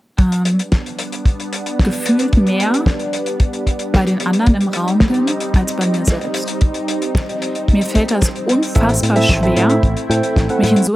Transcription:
0.18 G3 B3 D4, kick, closed hi-hat
0.32 closed hi-hat
0.45 closed hi-hat
0.59 closed hi-hat
0.72 kick, snare, closed hi-hat
0.86 closed hi-hat
0.99 closed hi-hat
1.12 closed hi-hat
1.25 kick, closed hi-hat
1.40 closed hi-hat
1.53 closed hi-hat
1.66 closed hi-hat
1.79 kick, snare, closed hi-hat
1.93 closed hi-hat
2.06 closed hi-hat
2.19 closed hi-hat
2.33 kick, closed hi-hat
2.47 closed hi-hat
2.60 closed hi-hat
2.74 closed hi-hat
2.86 kick, snare, closed hi-hat
3.00 closed hi-hat
3.13 closed hi-hat
3.26 closed hi-hat
3.40 kick, closed hi-hat
3.53 closed hi-hat
3.67 kick, closed hi-hat
3.79 closed hi-hat
3.94 kick, snare, closed hi-hat
4.07 closed hi-hat
4.20 closed hi-hat
4.33 closed hi-hat
4.46 C4 D#4, kick, closed hi-hat
4.61 closed hi-hat
4.73 closed hi-hat
4.88 closed hi-hat
5.00 kick, snare, closed hi-hat
5.14 closed hi-hat
5.27 closed hi-hat
5.40 closed hi-hat
5.54 kick, closed hi-hat
5.68 closed hi-hat
5.81 closed hi-hat
5.94 closed hi-hat
6.08 kick, snare, closed hi-hat
6.21 closed hi-hat
6.34 closed hi-hat
6.48 closed hi-hat
6.61 kick, closed hi-hat
6.74 closed hi-hat
6.88 closed hi-hat
7.02 closed hi-hat
7.15 kick, snare, closed hi-hat
7.29 closed hi-hat
7.42 closed hi-hat
7.55 closed hi-hat
7.68 kick, closed hi-hat
7.81 closed hi-hat
7.95 kick, closed hi-hat
8.08 closed hi-hat
8.22 kick, snare, closed hi-hat
8.36 closed hi-hat
8.49 closed hi-hat
8.63 closed hi-hat
8.75 A1 A3 C4 E4 A4 E5, kick, closed hi-hat
8.89 closed hi-hat
9.03 A2, closed hi-hat
9.16 C4 E4 A4 E5, closed hi-hat
9.29 A1, kick, snare, closed hi-hat
9.43 C4 E4 A4 E5, closed hi-hat
9.56 A2, closed hi-hat
9.69 C4 E4 A4 E5, closed hi-hat
9.83 A1, kick, closed hi-hat
9.97 closed hi-hat
10.10 A2 C4 E4 A4 G5, closed hi-hat
10.23 closed hi-hat
10.36 A1, kick, snare, closed hi-hat
10.49 C4 E4 A4 F#5, closed hi-hat
10.63 A2, closed hi-hat
10.76 closed hi-hat

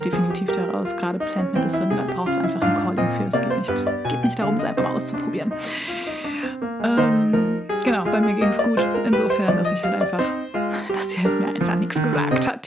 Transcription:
Already playing: A#4 C#5
0.12 F3 G#4
0.30 G4
0.48 G3 G4 A#4
0.85 F4
1.20 D#4
1.38 C#4
1.55 E3 C4 G5
1.73 E4
1.90 C3 G#4
2.08 G4
2.26 C#3 F4
2.43 E4
2.62 G#2 D4 F4 F5
2.97 A#2 C4 D#5
3.33 C3 A#3 D5
3.50 C5
3.68 G2 B3 G4 B4
3.87 D5
4.05 B2 G#5
4.23 G5
4.41 D3 F5
4.59 D#5
4.77 C3 C4 D#4 C5
5.14 D4
5.51 D#4
5.88 F4
6.07 D#4
6.24 D4
6.43 C4
6.62 A#3
6.80 G#3
6.97 D#3 D#4 C5
7.33 F3 A#4
7.69 G3 G#4
7.88 G4
8.05 G#3 F4 G#4
8.23 G#4
8.41 A#3 G4 D#5
8.59 D5
8.77 G#3 F4 C5
8.94 A#4
9.13 G3 G4 B4
9.30 C5
9.48 F3 D5
9.65 D#5
9.83 G3 F5
10.01 D5
10.19 C4 D#4 C5
10.54 G#3 F4
10.89 G3 G4
11.25 G3 D4 A#4
11.61 F3
11.96 D#3
12.13 D3
12.31 C3 C4 D#5

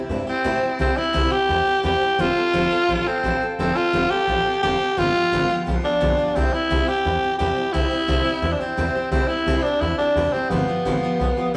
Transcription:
Already playing: C3
0.09 G2 G3 C4 E4 G4
0.27 C4 E4 G4, muted upright bass stroke
0.44 A2 C3 G3 C4 E4 G4
0.61 C4 E4 G4, muted upright bass stroke
0.79 C2 C3 G3 C4 E4 G4
0.96 C4 E4 G4, muted upright bass stroke
1.13 C2 C3 G3 C4 E4 G4
1.30 C4 E4 G4, muted upright bass stroke
1.48 E2 G3 C4 E4 G4
1.66 C4 E4 G4
1.83 E2 C3 G3 C4 E4 G4
2.01 C4 E4 G4, muted upright bass stroke
2.18 F1 F3 C4 F4 A4
2.36 C4 F4 A4
2.53 F1 F3 C4 F4 A4
2.71 C4 F4 A4
2.89 A1 F3 C4 F4 A4
3.06 C4 F4 A4, muted upright bass stroke
3.23 A1 F3 C4 F4 A4
3.41 C4 F4 A4, muted upright bass stroke
3.59 F1 F3 C4 F4 A4
3.76 C4 F4 A4, muted upright bass stroke
3.93 F1 F3 C4 F4 A4
4.10 C4 F4 G4 A4
4.27 A1 F3 C4 F4 A4
4.45 C4 F4 A4, muted upright bass stroke
4.63 F1 F3 C4 F4 G4 A4
4.80 C4 F4 A4, muted upright bass stroke
4.97 G1 G2 D3 F3 B3 F4 G4
5.14 F3 B3 F4 G4
5.32 G1 G2 D3 F3 B3 F4 G4
5.49 F3 B3 F4 G4
5.66 B1 F3 B3 F4 G4
5.84 F3 B3 D4 F4 G4, muted upright bass stroke
6.00 B1 G2 D3 F3 B3 F4 G4
6.17 F3 B3 F4 G4
6.35 C2 C3 G3 C4 E4 G4
6.53 C4 E4 G4, muted upright bass stroke
6.70 C2 C3 G3 C4 E4 G4
6.88 C4 E4 G4, muted upright bass stroke
7.05 E2 G3 C4 E4 G4
7.22 C4 E4 G4, muted upright bass stroke
7.39 E2 C3 G3 C4 E4 G4
7.56 C4 E4 G4
7.72 C2 C3 G3 C4 E4 G4
7.91 C4 E4 G4, muted upright bass stroke
8.08 C2 C3 G3 C4 E4 G4
8.24 C4 E4 G4
8.42 E2 G3 C4 E4 G4
8.52 D4
8.60 C4 E4 G4, muted upright bass stroke
8.77 E2 C3 G3 C4 E4 G4
8.95 C4 E4 G4, muted upright bass stroke
9.11 C2 C3 G3 C4 E4 G4
9.28 C4 E4 G4, muted upright bass stroke
9.46 C2 C3 G3 C4 E4 G4
9.63 C4 D4 E4 G4
9.81 E2 G3 C4 E4 G4
9.98 C4 D4 E4 G4, muted upright bass stroke
10.16 E2 C3 G3 C4 E4 G4
10.33 C4 E4 G4, muted upright bass stroke
10.50 G1 G2 D3 F3 B3 F4 G4
10.67 F3 B3 F4 G4, muted upright bass stroke
10.85 G1 G2 D3 F3 B3 F4 G4
11.02 F3 B3 F4 G4, muted upright bass stroke
11.19 B1 F3 B3 F4 G4
11.37 F3 B3 F4 G4

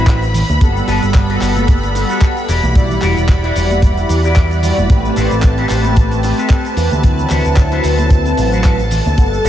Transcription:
Already playing: A1 E4 F#4 B4 C5 B5
0.07 F#3 C4 E4 B4, kick, clap, closed hi-hat, cabasa, shaker
0.22 closed hi-hat, cabasa, shaker
0.34 open hi-hat, low conga, shaker
0.49 D2, muted clean electric guitar stroke, closed hi-hat, high conga, cabasa, shaker
0.60 G1 G3 B3 A4 F#5, kick, closed hi-hat, cabasa, shaker
0.76 cabasa, shaker
0.87 G1 F#4 G4 A4 B4, open hi-hat, shaker
1.03 G1, closed hi-hat, cabasa, shaker
1.14 muted clean electric guitar stroke, kick, clap, closed hi-hat, cabasa, shaker
1.29 F#4 G4 A4 B4, closed hi-hat, cabasa
1.41 G1, clap, open hi-hat, shaker
1.57 closed hi-hat, high conga, cabasa, shaker
1.68 kick, closed hi-hat, cabasa, shaker
1.83 closed hi-hat, high bongo, cabasa, shaker
1.95 G3 B3 A4 F#5, muted clean electric guitar stroke, open hi-hat, high bongo, shaker
2.09 F#4 G4 A4 B4, closed hi-hat, cabasa, shaker
2.21 kick, clap, closed hi-hat, cabasa, shaker
2.37 closed hi-hat, cabasa, shaker
2.48 E1 E4 F#4 G4 D5, open hi-hat, shaker
2.63 B1, closed hi-hat, high conga, low conga, cabasa, shaker
2.75 G3 E4 D5 F#5, kick, closed hi-hat, cabasa, shaker
2.90 low conga, cabasa, shaker
3.02 E1 E4 F#4 G4 D5, clap, open hi-hat, low conga, shaker
3.17 E1, closed hi-hat, cabasa, shaker
3.28 muted clean electric guitar stroke, kick, clap, closed hi-hat, cabasa, shaker
3.44 E4 F#4 G4 D5, closed hi-hat, cabasa
3.56 E1, open hi-hat, shaker
3.70 closed hi-hat, high conga, cabasa, shaker
3.82 kick, closed hi-hat, cabasa, shaker
3.97 closed hi-hat, high bongo, cabasa, shaker
4.09 E2, muted clean electric guitar stroke, open hi-hat, shaker
4.24 G3 E4 F#4 G4 D5 F#5, closed hi-hat, cabasa, shaker
4.36 kick, clap, closed hi-hat, cabasa, shaker
4.51 closed hi-hat, cabasa, shaker
4.62 G3 E4 F#4 D5, open hi-hat, low conga, shaker
4.78 E1, muted clean electric guitar stroke, closed hi-hat, high conga, cabasa, shaker
4.88 A1 A3 C4 G4 B4 A5, kick, closed hi-hat, cabasa, shaker
5.05 cabasa, shaker
5.16 A1 C4 G4 A4 B4, open hi-hat, shaker
5.30 A1, closed hi-hat, cabasa, shaker
5.42 muted clean electric guitar stroke, kick, clap, closed hi-hat, cabasa, shaker
5.57 C4 G4 A4 B4, closed hi-hat, cabasa
5.69 A1, clap, open hi-hat, shaker
5.84 closed hi-hat, high conga, cabasa, shaker
5.96 kick, closed hi-hat, cabasa, shaker
6.11 closed hi-hat, high bongo, cabasa, shaker
6.22 A3 C4 G4 B4, muted clean electric guitar stroke, open hi-hat, high bongo, shaker
6.38 C4 G4 A4 B4, closed hi-hat, cabasa, shaker
6.50 kick, clap, closed hi-hat, cabasa, shaker
6.65 closed hi-hat, cabasa, shaker
6.77 E2, open hi-hat, shaker
6.91 D2, muted clean electric guitar stroke, closed hi-hat, high conga, low conga, cabasa, shaker
7.03 F#3 C4 E4 B4, kick, closed hi-hat, cabasa, shaker
7.19 low conga, cabasa, shaker
7.29 D2 C4 E4 F#4 B4, clap, open hi-hat, low conga, shaker
7.45 D2, closed hi-hat, cabasa, shaker
7.56 muted clean electric guitar stroke, kick, clap, closed hi-hat, cabasa, shaker
7.72 C4 E4 F#4 B4, closed hi-hat, cabasa
7.84 D2, open hi-hat, shaker
7.99 closed hi-hat, high conga, cabasa, shaker
8.10 kick, closed hi-hat, cabasa, shaker
8.26 closed hi-hat, high bongo, cabasa, shaker
8.37 A1, muted clean electric guitar stroke, open hi-hat, shaker
8.52 C4 E4 F#4 B4, closed hi-hat, cabasa, shaker
8.64 F#3 C4 E4 B4, kick, clap, closed hi-hat, cabasa, shaker
8.79 closed hi-hat, cabasa, shaker
8.91 open hi-hat, low conga, shaker
9.06 D2, muted clean electric guitar stroke, closed hi-hat, high conga, cabasa, shaker
9.17 G1 G3 B3 A4 F#5, kick, closed hi-hat, cabasa, shaker
9.33 cabasa, shaker
9.44 G1 B3 F#4 G4 A4, open hi-hat, shaker

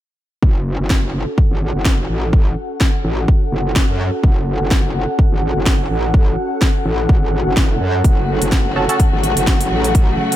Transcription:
0.42 F#1 C#4, kick
0.66 F#4
0.80 F#1 A4
0.90 kick, snare
1.29 F#5
1.38 kick
1.51 G#1
1.75 F#1
1.85 kick, snare
2.09 A1
2.33 kick
2.81 kick, snare
3.04 A1
3.28 kick
3.52 F#1
3.76 kick, snare
3.89 F#2
4.24 F#1, kick
4.61 F#1
4.71 kick, snare
5.19 kick
5.32 G#1
5.56 F#1
5.66 kick, snare
5.90 A1
6.14 kick
6.62 kick, snare
6.85 A1
7.09 G#1, kick
7.46 F#1
7.57 E1, kick, snare
7.81 F#2
8.04 F#1 C#3 F#3 A3 F#4, kick, closed hi-hat
8.42 F#1, closed hi-hat
8.52 kick, snare, closed hi-hat
8.76 C#4 F#4 A4
8.89 C#4 F#4 A4, closed hi-hat
9.00 kick, closed hi-hat
9.13 G#1
9.23 closed hi-hat
9.37 F#1, closed hi-hat
9.47 kick, snare, closed hi-hat
9.61 closed hi-hat
9.71 A1
9.84 closed hi-hat
9.95 kick, closed hi-hat
10.32 closed hi-hat

